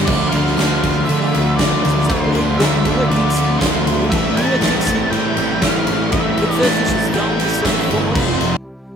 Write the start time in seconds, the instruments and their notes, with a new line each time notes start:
0.05 picked electric bass D2, overdriven electric guitar D3 A3 D4, clean electric guitar F3, lead electric guitar D5, kick, crash
0.09 overdriven electric guitar F4
0.29 picked electric bass D2, overdriven electric guitar F4, lead electric guitar F5, ride
0.34 overdriven electric guitar A3 D4
0.46 snare
0.57 picked electric bass D2, overdriven electric guitar D3 A3 D4 F4, clean electric guitar A4, snare, ride, tambourine
0.83 clean electric guitar D4, overdriven electric guitar D4 F4, kick, ride
0.87 overdriven electric guitar A3
1.05 overdriven electric guitar D3, picked electric bass D3, clean electric guitar F3, lead electric guitar E5
1.09 overdriven electric guitar A3 D4 F4, ride
1.33 picked electric bass D2, overdriven electric guitar A3 D4 F4, clean electric guitar C4, ride
1.56 picked electric bass D2, overdriven electric guitar D3 A3, clean electric guitar F3, lead electric guitar D5, kick, snare, ride, tambourine
1.61 overdriven electric guitar D4 F4
1.83 picked electric bass D2, distorted electric guitar A3 D4, clean electric guitar D4, ride
2.07 picked electric bass D2, overdriven electric guitar D3 A3, clean electric guitar F3, lead electric guitar C5, kick, ride
2.11 overdriven electric guitar D4 F4
2.33 picked electric bass D2, overdriven electric guitar A3 D4 F4, ride
2.58 picked electric bass D2, overdriven electric guitar D3 A3 D4, clean electric guitar A4, lead electric guitar E5, snare, ride, tambourine
2.63 overdriven electric guitar F4
2.84 picked electric bass D2, overdriven electric guitar A3 D4 F4, clean electric guitar D4, kick, ride
3.08 picked electric bass D2, overdriven electric guitar D3 A3 D4, clean electric guitar F3, lead electric guitar D5, ride
3.13 overdriven electric guitar F4
3.34 overdriven electric guitar A3 D4 F4, clean electric guitar C4, ride
3.58 picked electric bass D2, overdriven electric guitar D3 A3 D4 F4, clean electric guitar F3, lead electric guitar C5, kick, snare, ride, tambourine
3.85 picked electric bass D2, distorted electric guitar A3 D4, clean electric guitar D4, ride
4.08 picked electric bass A1, overdriven electric guitar A2 E3 A3 C4 E4, clean electric guitar G3, lead electric guitar E5, kick, ride
4.34 picked electric bass A1, overdriven electric guitar A3 C4 E4, lead electric guitar A5, ride
4.39 distorted electric guitar E3
4.58 picked electric bass A1, overdriven electric guitar A2 E3 A3 C4, clean electric guitar A4, tambourine
4.62 distorted electric guitar A3, overdriven electric guitar E4, snare, ride
4.84 overdriven electric guitar A3 C4 E4, kick, ride
4.89 distorted electric guitar E3
5.10 picked electric bass A2, overdriven electric guitar A2 E3 A3 C4 E4, clean electric guitar G3, lead electric guitar G5, ride
5.36 picked electric bass A1, overdriven electric guitar A3 C4 E4, clean electric guitar C4, ride
5.61 picked electric bass A1, distorted electric guitar A2, overdriven electric guitar E3 A3 C4 E4, clean electric guitar G3, lead electric guitar F5, kick, snare, ride, tambourine
5.87 picked electric bass A1, distorted electric guitar E3 A3, clean electric guitar E4, ride
6.10 picked electric bass A1, overdriven electric guitar A2 E3 A3 C4 E4, clean electric guitar G3, lead electric guitar E5, kick, ride
6.37 picked electric bass A1, distorted electric guitar E3, overdriven electric guitar A3 C4 E4, ride
6.51 lead electric guitar D5, snare
6.61 picked electric bass A1, overdriven electric guitar A2 E3 A3 C4 E4, clean electric guitar A4, lead electric guitar A5, snare, ride, tambourine
6.87 picked electric bass A1, overdriven electric guitar A3 C4 E4, clean electric guitar E4, kick, ride
6.92 distorted electric guitar E3
7.13 picked electric bass A1, overdriven electric guitar A2 E3 A3 C4 E4, clean electric guitar G3, lead electric guitar G5, ride
7.38 overdriven electric guitar A3 C4 E4, clean electric guitar C4, ride
7.61 picked electric bass A1, distorted electric guitar A2, overdriven electric guitar E3 A3 C4 E4, clean electric guitar G3, lead electric guitar E5, kick, tambourine
7.65 snare, ride
7.88 picked electric bass G1, distorted electric guitar E3 A3, clean electric guitar E4, ride
8.12 overdriven electric guitar F2 C3 F3 A3 C4 F4, clean electric guitar C4, lead electric guitar C5, kick, crash
8.16 picked electric bass F1
8.38 picked electric bass F1, distorted electric guitar C3, overdriven electric guitar F3 A3 C4 F4, ride